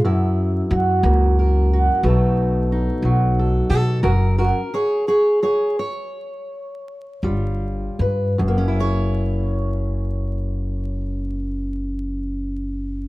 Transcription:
0.03 0.60 F#2 medium
0.03 2.04 F#2 medium
0.03 2.00 E4 medium
0.71 0.99 F#2 medium
0.71 1.71 F#4 medium
1.03 1.87 C#2 medium
1.03 2.00 A#3 medium
1.39 2.01 A#4 medium
1.73 2.01 F#4 medium
2.03 2.87 B1 medium
2.03 4.05 B2 medium
2.03 3.04 F#3 medium
2.03 4.05 A3 medium
2.03 2.71 D#4 medium
2.03 3.38 A4 medium
2.72 4.01 D#4 soft
3.02 3.59 B1 medium
3.02 4.01 F#3 medium
3.39 3.69 A4 soft
3.69 4.05 B2 medium
3.69 3.76 F#4 medium
3.69 4.03 A4 medium
4.03 4.50 F#1 medium
4.03 4.59 F#2 medium
4.03 4.09 F#4 medium
4.03 4.37 A#4 medium
4.39 4.44 F#4 medium
4.39 4.73 A#4 medium
4.74 5.07 G#4 medium
4.74 5.07 C#5 medium
5.08 5.41 G#4 medium
5.08 5.42 C#5 medium
5.43 5.78 G#4 medium
5.43 5.78 C#5 medium
5.79 8.01 C#5 medium
7.23 7.87 G1 medium
7.23 8.35 G3 medium
7.23 8.35 F4 soft
7.99 8.33 G2 medium
7.99 8.35 B4 soft
8.38 13.08 F#1 medium
8.38 13.08 F#2 medium
8.48 13.08 A#3 medium
8.58 13.08 C#4 medium
8.68 13.08 E4 medium
8.80 13.08 C#5 medium

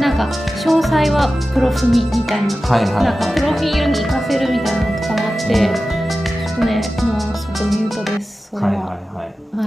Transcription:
0.00 2.65 D3 medium
0.00 2.65 A3 medium
0.00 2.65 F4 medium
0.00 2.66 C5 medium
0.00 0.15 E5 medium
0.00 8.17 E6 medium
0.11 0.74 D2 medium
0.11 0.30 D4 medium
0.11 0.95 D5 loud
0.31 0.66 F4 medium
0.31 shaker medium
0.47 finger snap medium
0.47 kick medium
0.47 shaker soft
0.67 0.82 A4 medium
0.67 shaker soft
0.83 2.18 C2 medium
0.83 1.03 F4 medium
0.83 low woodblock medium
1.05 shaker medium
1.19 1.54 C4 medium
1.19 2.25 C5 medium
1.19 kick loud
1.19 shaker soft
1.41 shaker soft
1.55 1.74 D4 medium
1.76 2.10 F4 medium
1.76 shaker medium
1.93 kick loud
1.93 shaker soft
2.12 2.27 A4 medium
2.12 shaker soft
2.28 2.47 F4 medium
2.28 finger snap medium
2.50 shaker medium
2.64 8.17 E3 medium
2.64 2.99 B3 loud
2.64 3.02 B4 medium
2.64 kick medium
2.64 shaker medium
2.86 shaker soft
3.00 3.63 E2 medium
3.00 3.19 E4 medium
3.00 8.17 G4 medium
3.00 3.74 D5 loud
3.05 8.17 B3 medium
3.21 3.55 G4 medium
3.21 shaker medium
3.37 finger snap medium
3.37 kick loud
3.37 shaker soft
3.45 8.17 B4 medium
3.57 3.71 B4 medium
3.57 shaker soft
3.73 5.08 D2 loud
3.73 3.92 G4 medium
3.73 7.70 E5 loud
3.73 low woodblock soft
3.80 low woodblock soft
3.86 low woodblock soft
3.94 low woodblock medium
3.94 shaker medium
3.97 low woodblock medium
4.05 low woodblock medium
4.09 4.44 B3 loud
4.09 kick loud
4.09 shaker soft
4.31 shaker soft
4.45 4.64 E4 medium
4.66 5.00 G4 medium
4.66 shaker medium
4.82 kick loud
5.02 5.16 B4 medium
5.02 shaker soft
5.18 5.37 G4 medium
5.18 finger snap medium
5.18 low woodblock medium
5.39 shaker medium
5.54 5.88 B3 medium
5.54 kick medium
5.54 shaker medium
5.74 low woodblock medium
5.74 shaker soft
5.90 6.52 E2 medium
5.90 6.08 E4 medium
6.10 6.44 G4 medium
6.10 shaker medium
6.26 finger snap medium
6.26 kick medium
6.26 shaker soft
6.46 6.60 B4 medium
6.46 shaker soft
6.62 7.71 D2 medium
6.62 6.82 G4 medium
6.62 low woodblock medium
6.83 shaker medium
6.98 7.33 B3 medium
6.98 kick loud
6.98 shaker soft
7.20 shaker soft
7.34 7.53 E4 medium
7.55 7.89 G4 medium
7.55 shaker medium
7.72 shaker soft
7.91 8.05 B4 medium
7.91 shaker soft
8.07 8.17 G4 medium
8.07 finger snap medium

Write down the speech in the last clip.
なんか詳細はプロフにみたいな、はいはいはいはい。なんかプロフィールに活かせるみたいなのとかもあって、ちょっとねもう即ミュートですは、はいはいはい。